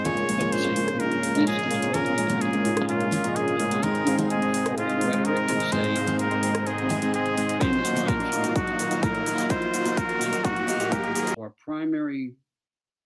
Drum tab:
HH |xxoxxxoxxxoxxxox|xxoxxxoxxxoxxxox|xxoxxxoxxxoxxxox|xxoxxxoxxxoxxxox|
SH |----------------|----------------|----------------|----------------|
SD |-------r--------|-------r--------|-------r--------|-------r--------|
BD |----------------|----------------|----------------|----------------|

HH |xxoxxxoxxxoxxxox|xxoxxxoxxxoxxxox|
SH |x-xxx-xxx-xxx-xx|x-xxx-xxx-xxx-xx|
SD |----------------|----------------|
BD |o---o---o---o---|o---o---o---o---|